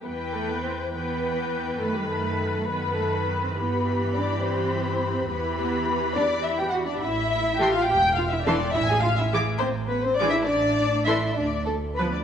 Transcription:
<<
  \new Staff \with { instrumentName = "Violin section" } { \time 6/8 \key e \minor \tempo 4. = 69 g''4. g''4. | b''4. b''4. | b''2. | b''2. |
\key a \minor r4 c'''16 r4 r16 c'''16 r16 | r4 d'''16 r4 r16 d'''16 r16 | r4 c'''16 r4 r16 b''16 r16 | }
  \new Staff \with { instrumentName = "Violin section" } { \time 6/8 \key e \minor b'8 a'16 b'16 c''8 b'4. | a'16 g'16 a'4 b'8 a'8 b'16 c''16 | b'4 d''8 c''4. | b'8 b'8 b'8 d''8 e''16 g''16 fis''16 d''16 |
\key a \minor e''4 g''16 f''16 g''8 f''16 e''16 d''8 | e''16 gis''16 f''16 e''16 r8 c''8 b'16 c''16 d''16 e''16 | d''4 e''8 d''8 a'8 b'16 d''16 | }
  \new Staff \with { instrumentName = "Cello section" } { \time 6/8 \key e \minor b8 a16 b16 c'8 b4. | a16 g16 a4 b8 a8 b16 c'16 | b4 d'8 c'4. | b8 b8 b8 d'8 e'16 g'16 fis'16 d'16 |
\key a \minor e'4 g'16 f'16 g'8 f'16 e'16 d'8 | e'16 gis'16 f'16 e'16 r8 c'8 b16 c'16 d'16 e'16 | d'4 e'8 d'8 a8 b16 d'16 | }
  \new Staff \with { instrumentName = "Viola section" } { \time 6/8 \key e \minor <e b'>4. <e b'>4. | <dis b'>4. <dis b'>4. | <e g'>2. | <e g'>2. |
\key a \minor r4 <e a'>16 r4 r16 <e a'>16 r16 | r4 <e gis'>16 r4 r16 <e gis'>16 r16 | r4 <e a'>16 r4 r16 <f b'>16 r16 | }
  \new Staff \with { instrumentName = "Double bass section" } { \clef bass \time 6/8 \key e \minor e,2. | fis,2. | g,2. | e,2. |
\key a \minor a,,4. e,,4. | a,,4. a,,4. | a,,4. d,4. | }
>>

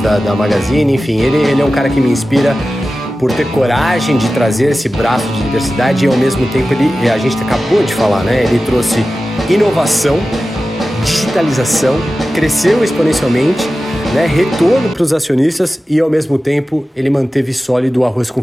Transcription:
<<
  \new Staff \with { instrumentName = "Distorted electric guitar" } { \clef bass \time 4/4 \key a \major \tempo 4 = 128 a,4 b,8 a,8 r8 a,4 cis8~ | cis8 a,8 a,8 b,8 d8 r8 e8 a,8 | a,4 b,8 a,8 r8 a,4 cis8 | cis8 fis8 g8 a,8 b,4 a,4 |
<a, e a>8 <a, e a>8 <a, e a>8 <a, e a>8 <a, e a>8 <a, e a>8 <a, e a>8 <a, e a>8 | <a, e a>8 <a, e a>8 <a, e a>8 <a, e a>8 <a, e a>8 <a, e a>8 <a, e a>8 <d a d'>8 | <d a d'>8 <d a d'>8 <d a d'>8 <d a d'>8 <d a d'>8 <d a d'>8 <d a d'>8 <d a d'>8 | <d a d'>8 <d a d'>8 <d a d'>8 <d a d'>8 <d a d'>8 <d a d'>8 <d a d'>8 <d a d'>8 | }
  \new Staff \with { instrumentName = "Picked electric bass" } { \clef bass \time 4/4 \key a \major a,,4 b,,8 a,,8 r8 a,,4 cis,8~ | cis,8 a,,8 a,,8 b,,8 d,8 r8 e,8 a,,8 | a,,4 b,,8 a,,8 r8 a,,4 cis,8 | cis,8 fis,8 g,8 a,,8 b,,4 a,,4 |
a,,8 a,,8 a,,8 a,,8 a,,8 a,,8 a,,8 a,,8 | a,,8 a,,8 a,,8 a,,8 a,,8 a,,8 fis,,8 d,8 | d,8 d,8 d,8 d,8 d,8 d,8 d,8 d,8 | d,8 d,8 d,8 d,8 d,8 d,8 b,,8 b,,8 | }
  \new DrumStaff \with { instrumentName = "Drums" } \drummode { \time 4/4 <hho bd>4 <hho sn>4 hho8 bd8 <hho sn>8 bd8 | <hho bd>4 <hho sn>8 bd8 <hho bd>4 <hho sn>4 | <hho bd>4 <hho sn>4 hho8 bd8 <hho sn>8 bd8 | <hho bd>4 <hho sn>8 bd8 <hho bd>4 <hho sn>4 |
<cymc bd sn>4 <hho sn>8 bd16 bd16 <hho bd sn>8 bd8 <hho sn>4 | <hho bd sn>4 <hho sn>8 bd16 bd16 <hho bd sn>8 bd8 <hho sn>8 <cymc bd>8 | sn4 <hho sn>8 bd16 bd16 <hho bd sn>8 bd8 <hho sn>4 | <hho bd sn>4 <hho sn>8. bd16 <hho bd sn>8 bd8 <hho sn>4 | }
>>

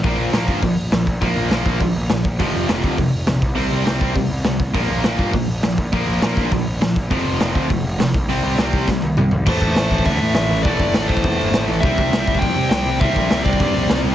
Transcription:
<<
  \new Staff \with { instrumentName = "Lead electric guitar" } { \time 4/4 \key c \mixolydian \tempo 4 = 204 r1 | r1 | r1 | r1 |
r1 | r1 | r1 | r1 |
c''2 e''4 e''4 | d''4. c''2 r8 | e''2 g''4 g''4 | e''4. d''2 r8 | }
  \new Staff \with { instrumentName = "Distorted electric guitar" } { \clef bass \time 4/4 \key c \mixolydian <bes, f bes>4 <bes, f bes>4 <bes, f>8 r8 <bes, f>8 r8 | <bes, f bes>4 <bes, f bes>4 <bes, f>8 r8 <bes, f>8 r8 | <f, c f>4 <f, c f>4 <f, c>8 r8 <f, c>8 r8 | <c g c'>4 <c g c'>4 <c g>8 r8 <c g>8 r8 |
<bes, f bes>4 <bes, f bes>4 <bes, f>8 r8 <bes, f>8 r8 | <bes, f bes>4 <bes, f bes>4 <bes, f>8 r8 <bes, f>8 r8 | <f, c f>4 <f, c f>4 <f, c>8 r8 <f, c>8 r8 | <c g c'>4 <c g c'>4 <c g>8 r8 <c g>8 r8 |
<a, e a>1 | <a, e a>1 | <c g c'>1 | <c g c'>1 | }
  \new Staff \with { instrumentName = "Picked electric bass" } { \clef bass \time 4/4 \key c \mixolydian bes,,8 bes,,8 bes,,8 g,8 bes,,8 bes,,8 bes,,8 bes,,8 | bes,,8 bes,,8 bes,,8 bes,,8 bes,,8 bes,,8 bes,,8 bes,,8 | f,,8 f,,8 f,,8 d,8 f,,8 f,,8 bes,,8 c,8 | c,8 c,8 c,8 c,8 c,8 c,8 c,8 c,8 |
bes,,8 bes,,8 bes,,8 g,8 bes,,8 bes,,8 bes,,8 bes,,8 | bes,,8 bes,,8 bes,,8 bes,,8 bes,,8 bes,,8 bes,,8 bes,,8 | f,,8 f,,8 f,,8 d,8 f,,8 f,,8 f,,8 c,8 | c,8 c,8 c,8 c,8 c,8 c,8 c,8 c,8 |
a,,8 a,,8 a,,8 a,,8 d,8 a,8 a,,8 a,,8 | a,,8 g,,8 a,,8 a,,8 e,8 g,,8 a,,8 a,,8 | c,8 c,8 c,8 c,8 f,8 c8 c,8 c,8 | c,8 bes,,8 c,8 c,8 g,8 bes,,8 c,8 c,8 | }
  \new DrumStaff \with { instrumentName = "Drums" } \drummode { \time 4/4 <hho bd>4 <hho sn>8 bd8 <hho bd>4 <hho sn>8 bd8 | <hho bd>4 <hho sn>8 bd8 <hho bd>4 <hho sn>8 bd8 | <hho bd>4 <hho sn>8 bd8 <hho bd>4 <hho sn>8 bd8 | hho4 <hho sn>8 bd8 <hho bd>4 <hho sn>8 bd8 |
<hho bd>4 <hho sn>8 bd8 <hho bd>4 <hho sn>8 bd8 | <hho bd>4 <hho sn>8 bd8 <hho bd>4 <hho sn>8 bd8 | <hho bd>4 <hho sn>8 bd8 <hho bd>4 <hho sn>8 bd8 | hho4 <hho sn>8 bd8 <bd sn>8 tommh8 toml8 tomfh8 |
<cymc bd>8 bd8 <hho sn>8 bd16 bd16 <hho bd>4 <hho sn>4 | <hho bd>8 bd8 <hho sn>8 bd16 bd16 <hho bd>4 <hho sn>4 | <hho bd>8 bd8 <hho sn>8 bd16 bd16 <hho bd>4 <hho sn>4 | <hho bd>8 bd8 <hho sn>8 bd16 bd16 <hho bd>4 <hho sn>4 | }
>>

